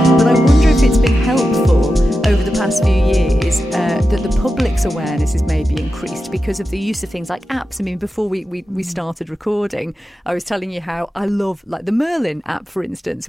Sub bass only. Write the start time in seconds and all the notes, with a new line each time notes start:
0.64 F1
0.78 F1
0.94 F1
1.95 D#1
2.99 G#1
3.12 G#1
3.28 G#1
4.29 D#1
4.75 G#1
5.34 C#2
5.48 C#2
5.64 C#2
6.65 A#1
7.70 C2
7.82 C2
7.99 C2
9.30 C2
9.45 C2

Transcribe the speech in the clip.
But I wonder if it's been helpful over the past few years uh, that the public's awareness is maybe increased because of the use of things like apps. I mean, before we, we, we mm. started recording, I was telling you how I love, like the Merlin app, for instance,